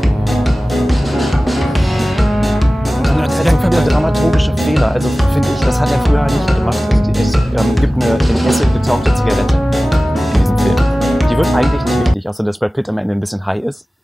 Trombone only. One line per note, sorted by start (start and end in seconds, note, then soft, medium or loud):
0.04 0.72 G#2 medium
0.70 0.91 F#2 medium
0.90 1.56 G#2 medium
1.75 2.19 F#3 medium
2.17 2.61 G#3 loud
2.60 2.94 A3 medium
2.93 3.02 B3 loud
3.01 3.09 C#4 medium
3.07 3.28 B3 loud
3.27 3.45 C#4 loud
3.46 3.90 B3 loud
3.89 4.76 G#3 medium
5.20 5.64 C#4 medium
5.62 6.07 B3 loud
6.05 6.40 A3 loud
6.38 6.73 F#3 medium
6.72 7.15 G#3 medium
8.64 9.03 A3 medium
9.07 9.52 B3 loud
9.50 9.85 C#4 medium
9.84 10.17 D#4 loud
10.16 10.37 E4 medium
10.36 10.80 B3 medium
10.79 11.21 C#4 loud
11.22 11.57 D#4 loud
11.55 11.89 E4 loud
11.87 12.09 F#4 loud
12.07 12.14 F#3 medium